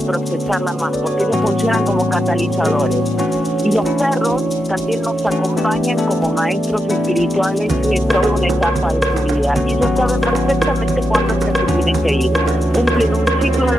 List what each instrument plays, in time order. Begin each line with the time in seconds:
Already playing: french horn section D3 B3 A4 C#5, tine electric piano D3 A3 B3 C#4 F#4
0.00 shaker
0.13 shaker
0.26 shaker
0.40 shaker
0.53 shaker
0.67 shaker
0.79 tine electric piano F#4 B4, shaker
0.93 tine electric piano A4 D5, shaker
1.06 tine electric piano F#4 C#5, shaker
1.20 tine electric piano F#4 B4, shaker
1.32 tine electric piano A2 E3 G3 B3 C#4 F#4, french horn section A2 G3 F#4, shaker
1.46 shaker
1.59 shaker
1.72 tine electric piano A2 E3 G3 B3 C4 F#4, shaker
1.80 tine electric piano C#4
1.86 shaker
2.00 shaker
2.12 shaker
2.26 shaker
2.39 shaker
2.52 shaker
2.64 tine electric piano A2 E3 G3 B3 C#4 F#4, shaker
2.79 shaker
2.91 shaker
3.06 shaker
3.17 french horn section D3 A3, tine electric piano E3 A3 C#4 D4 F#4, shaker
3.32 shaker
3.45 shaker
3.59 shaker
3.71 shaker
3.84 tine electric piano E3 A3 C#4 D4 E4, shaker
3.98 shaker
4.12 shaker
4.25 shaker
4.38 shaker
4.51 shaker
4.65 shaker
4.77 shaker
4.92 shaker
5.04 shaker
5.18 shaker
5.30 tine electric piano E3 A3 C#4 D4 F#4, shaker
5.44 shaker
5.56 tine electric piano E3 A3 B3 D4 G4, french horn section E4 G4 D5, shaker
5.71 shaker
5.84 shaker
5.97 tine electric piano E3 A3 B3 D4 A4, shaker
6.11 shaker
6.24 shaker
6.37 shaker
6.51 shaker
6.63 shaker
6.77 shaker
6.89 tine electric piano E3 A3 B3 D4 E4, shaker
7.04 shaker
7.16 shaker
7.30 shaker
7.43 shaker
7.57 shaker
7.69 sub bass B1, tine electric piano D3 A3 B3 C#4 F#4, french horn section D3 B3 A4 C#5, low conga, shaker
7.83 shaker
7.96 shaker
8.09 tine electric piano D3 A3 B3 C#4 F4, cross-stick, shaker
8.17 tine electric piano F#4
8.23 high bongo, shaker
8.37 shaker
8.49 low bongo, shaker
8.63 cross-stick, shaker
8.76 low conga, shaker
8.90 shaker
9.02 cross-stick, shaker
9.16 low bongo, shaker
9.29 high bongo, shaker
9.43 shaker
9.54 tine electric piano D3 A3 B3 C#4 F#4, low conga, shaker
9.69 shaker
9.81 sub bass A1, tine electric piano E3 G3 B3 C#4 F#4, french horn section G3 E4, low conga, shaker
9.96 shaker
10.09 shaker
10.21 tine electric piano E3 G3 B3 C#4 F#4, cross-stick, shaker
10.35 high bongo, shaker
10.49 shaker
10.62 cross-stick, low bongo, shaker
10.75 shaker
10.88 low conga, shaker
11.02 shaker
11.14 tine electric piano E3 G3 B3 C#4 F#4, cross-stick, shaker
11.22 tine electric piano G4
11.29 low bongo, shaker
11.41 high bongo, shaker
11.55 cross-stick, shaker
11.67 sub bass D2, french horn section D3 A3 F#4, tine electric piano E3 A3 C#4 D4 F#4, low conga, shaker
11.82 shaker
11.94 swell, low conga, shaker
12.08 shaker
12.21 shaker
12.34 tine electric piano E3 A3 C#4 D4 F4, cross-stick, shaker
12.42 tine electric piano F#4
12.47 high bongo, shaker
12.61 shaker
12.74 low bongo, shaker
12.87 cross-stick, shaker
13.00 low conga, shaker
13.14 shaker
13.27 cross-stick, shaker
13.41 low bongo, shaker
13.53 high bongo, shaker
13.68 shaker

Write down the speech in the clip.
procesarla más, porque ellos funcionan como catalizadores. Y los perros también nos acompañan como maestros espirituales en toda una etapa de su vida. Y ellos saben perfectamente cuándo es que se tienen que ir. Cumplen un ciclo al